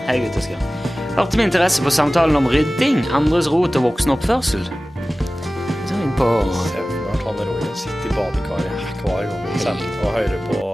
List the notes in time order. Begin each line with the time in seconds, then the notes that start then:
Already playing: E4
0.02 high conga
0.12 G1 G3 A#3 D4 G4 A#4, closed hi-hat
0.25 closed hi-hat, low conga
0.37 G1, kick, snare, closed hi-hat, low conga
0.60 A1 G3 A#3 D4 G4 A#4, kick, closed hi-hat, muted conga
0.73 snare, high conga
0.84 A#1 D4 G4 A#4, snare, closed hi-hat, muted conga, high conga
0.97 G3 A#3 D4 G4 A#4
1.09 A#1 D4 G4 A#4, closed hi-hat, high conga, low conga
1.22 closed hi-hat
1.32 A1 F3 A3 C4 F4 A4, kick, snare, closed hi-hat
1.57 A1, closed hi-hat, high conga
1.64 F#4
1.69 F3 A3 C4 F4 G4 A4, high conga
1.81 A#1 C4 F4 A4, snare, closed hi-hat
1.95 high conga
2.06 F3 A3 C4 F4 G4 A4, closed hi-hat, muted conga
2.18 C2, low conga
2.30 kick, snare, closed hi-hat, low conga
2.54 A1 F3 A3 C4 F4 A4, kick, closed hi-hat, muted conga
2.67 snare, high conga
2.78 C4 F4 A4, snare, closed hi-hat, muted conga, high conga
2.90 F3 A3 C4 F4 A4
3.02 C2 C4 F4 A4 A#4, closed hi-hat, muted conga, high conga, low conga
3.15 B1
3.26 A#1 F3 A#3 D4 F4 A#4, kick, snare, closed hi-hat
3.50 closed hi-hat, muted conga, high conga
3.63 D2 F3 A#3 D4 F4 A#4, high conga
3.75 D4 F4 A#4, snare, closed hi-hat, muted conga
3.87 muted picked electric bass stroke, high conga
3.99 D2 F3 A#3 D4 F4 A#4, kick, closed hi-hat
4.11 low conga
4.24 E2, kick, snare, closed hi-hat, muted conga, low conga
4.47 F2 F3 A#3 D4 F4 A#4, kick, closed hi-hat, muted conga
4.61 snare, high conga
4.71 D2 D4 F4 A#4 A5, muted conga, high conga
4.96 F#1 D4 F4 A#4 D5, muted conga, high conga, low conga
5.09 snare
5.20 F1 F3 A3 C4 F4 A4 F5 C6, kick, snare, closed hi-hat
5.44 F1 G4, closed hi-hat, high conga
5.56 F3 A3 C4 F4 A4, high conga
5.68 G1 C4 F4 A4, snare, closed hi-hat
5.82 high conga
5.92 F3 A3 C4 F4 A4, closed hi-hat
6.05 A1, low conga
6.17 A4, kick, snare, closed hi-hat, muted conga, low conga
6.41 F1 F3 A3 C4 F4 A4 A#4, kick, closed hi-hat
6.54 high conga
6.65 C4 F4 A4 C5, snare, closed hi-hat, muted conga, high conga
6.77 F3 A3 C4 F4 A4
6.89 A1 C4 F4 A4, closed hi-hat, muted conga, high conga, low conga
7.01 G#1
7.13 G1 G3 A#3 D4 G4 A#4 G5 D6, kick, snare, closed hi-hat, muted conga
7.37 closed hi-hat, muted conga, high conga
7.50 A#1 G3 A#3 D4 G4 A#4, high conga
7.61 D4 G4 A#4, snare, closed hi-hat, muted conga
7.74 muted picked electric bass stroke, high conga
7.85 A#1 G3 A#3 D4 G4 A4 A#4, closed hi-hat, muted conga
7.98 closed hi-hat, low conga
8.10 C2 G4, kick, snare, closed hi-hat, low conga
8.33 D2 G3 A#3 D4 G4 A#4, kick, closed hi-hat
8.47 high conga
8.58 A#1 D4 G4 A#4, snare, closed hi-hat, high conga
8.70 G3 A#3 D4 G4 A#4
8.82 A#1 D4 G4 A#4, closed hi-hat, high conga, low conga
8.95 closed hi-hat
9.06 A1 F3 A3 C4 F4 A4 F5 C6, kick, snare, closed hi-hat
9.31 A1, closed hi-hat, high conga
9.43 F3 A3 C4 F4 G4 A4, high conga
9.54 A#1 C4 F4 A4, snare, closed hi-hat, muted conga
9.67 high conga
9.79 F3 A3 C4 F4 A4, closed hi-hat, muted conga
9.91 C2, closed hi-hat, low conga
10.03 G4, kick, snare, closed hi-hat, muted conga, low conga
10.17 F4
10.27 A1 F3 A3 C4 F4 A4, kick, closed hi-hat
10.39 snare, high conga
10.50 C4 D4 F4 A4, snare, closed hi-hat, high conga